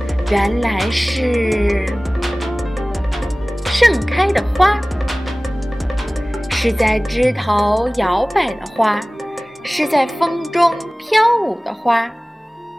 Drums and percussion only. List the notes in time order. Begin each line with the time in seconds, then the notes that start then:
0.01 cross-stick
0.09 kick, closed hi-hat
0.19 cross-stick
0.27 clap, closed hi-hat
0.37 kick, shaker
0.45 cross-stick, closed hi-hat
0.63 cross-stick, closed hi-hat
0.81 clap, closed hi-hat
0.90 cross-stick, shaker
0.98 closed hi-hat
1.08 cross-stick, shaker
1.16 closed hi-hat
1.34 cross-stick, closed hi-hat
1.52 kick, closed hi-hat
1.70 cross-stick, closed hi-hat
1.87 cross-stick, closed hi-hat
2.05 kick, closed hi-hat
2.15 cross-stick
2.23 clap, closed hi-hat
2.33 cross-stick
2.41 clap, closed hi-hat
2.59 cross-stick, closed hi-hat
2.77 cross-stick, closed hi-hat
2.95 kick, closed hi-hat
3.04 cross-stick
3.12 clap, closed hi-hat
3.22 kick, cross-stick, shaker
3.30 closed hi-hat
3.48 cross-stick, closed hi-hat
3.58 shaker
3.62 shaker
3.66 cross-stick, clap, closed hi-hat, shaker
3.71 shaker
3.76 shaker
3.84 closed hi-hat
3.94 cross-stick, shaker
4.02 closed hi-hat
4.11 cross-stick
4.29 closed hi-hat
4.37 kick, cross-stick, closed hi-hat
4.55 cross-stick, closed hi-hat
4.83 cross-stick, closed hi-hat
4.91 kick, closed hi-hat
5.01 cross-stick
5.09 clap, closed hi-hat
5.27 cross-stick, clap
5.45 cross-stick, closed hi-hat
5.62 closed hi-hat
5.72 cross-stick
5.80 kick, closed hi-hat
5.90 cross-stick
5.98 clap, closed hi-hat
6.08 kick, shaker
6.16 cross-stick, closed hi-hat
6.34 cross-stick, closed hi-hat
6.44 shaker
6.52 clap, closed hi-hat
6.61 cross-stick, shaker
6.69 closed hi-hat
6.79 cross-stick, shaker
6.87 closed hi-hat
7.05 cross-stick, closed hi-hat
7.23 closed hi-hat
7.41 cross-stick
7.59 cross-stick, closed hi-hat
7.77 closed hi-hat
7.86 cross-stick
7.94 closed hi-hat
8.04 cross-stick
8.30 cross-stick, closed hi-hat
8.48 cross-stick, closed hi-hat
8.66 closed hi-hat
8.76 cross-stick
8.84 closed hi-hat
8.94 cross-stick
9.02 closed hi-hat
9.20 cross-stick, closed hi-hat
9.38 cross-stick, closed hi-hat
9.55 closed hi-hat
9.65 cross-stick
9.73 closed hi-hat
9.83 cross-stick
9.91 closed hi-hat
10.09 cross-stick, closed hi-hat
10.27 cross-stick
10.45 closed hi-hat
10.54 cross-stick
10.63 closed hi-hat
10.72 cross-stick
10.80 closed hi-hat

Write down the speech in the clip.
原来是盛开的花，是在枝头摇摆的花，是在风中飘舞的花。